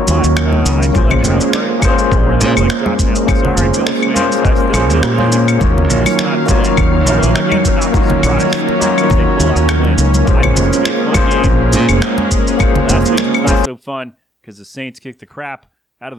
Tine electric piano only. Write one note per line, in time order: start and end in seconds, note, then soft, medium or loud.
0.00 0.93 A#3 medium
0.00 0.97 D#4 medium
0.00 0.95 F4 medium
0.00 0.97 F#4 medium
0.00 0.96 C#5 loud
0.93 1.78 A#3 medium
0.93 1.79 C#4 medium
0.93 1.79 F4 medium
0.93 1.80 G#4 medium
0.97 1.80 C5 medium
1.80 3.24 A#3 medium
1.80 3.24 C#4 medium
1.80 3.25 F4 medium
1.80 3.26 G#4 medium
1.85 3.26 C5 loud
3.26 4.11 A#3 medium
3.26 4.12 C#4 medium
3.26 4.13 F4 medium
3.26 4.13 G#4 medium
3.31 4.14 C5 medium
4.14 4.71 A#3 medium
4.14 4.71 C#4 medium
4.14 4.71 F4 medium
4.14 4.72 G#4 medium
4.14 4.72 C5 loud
4.73 5.15 A#3 medium
4.73 5.15 C#4 medium
4.73 5.15 F4 medium
4.73 5.16 G#4 medium
4.73 5.16 C5 medium
5.18 5.57 A#3 medium
5.18 5.58 C#4 medium
5.18 5.58 F4 medium
5.18 5.58 G#4 medium
5.18 5.59 C5 medium
5.59 6.44 A#3 medium
5.59 6.45 D#4 medium
5.59 6.46 F4 medium
5.59 6.46 F#4 medium
5.64 6.47 C#5 medium
6.46 7.90 A#3 medium
6.46 7.90 D#4 medium
6.46 7.91 F4 medium
6.46 7.91 F#4 medium
6.51 7.92 C#5 loud
7.92 8.77 A#3 medium
7.92 8.78 D#4 medium
7.92 8.79 F4 medium
7.92 8.79 F#4 medium
7.97 8.80 C#5 medium
8.79 10.23 A#3 medium
8.79 10.24 D#4 medium
8.79 10.24 F4 medium
8.79 10.25 F#4 medium
8.84 10.25 C#5 medium
10.25 11.10 A#3 medium
10.25 11.11 C#4 medium
10.25 11.12 F4 medium
10.25 11.12 G#4 medium
10.30 11.13 C5 medium
11.12 12.56 A#3 medium
11.12 12.56 C#4 medium
11.12 12.57 F4 medium
11.12 12.57 G#4 medium
11.16 12.58 C5 loud
12.58 13.43 A#3 medium
12.58 13.44 C#4 medium
12.58 13.44 F4 medium
12.58 13.45 G#4 medium
12.62 13.46 C5 medium
13.44 13.65 A#3 medium
13.44 13.65 C#4 medium
13.44 13.65 F4 medium
13.44 13.65 G#4 medium
13.49 13.65 C5 loud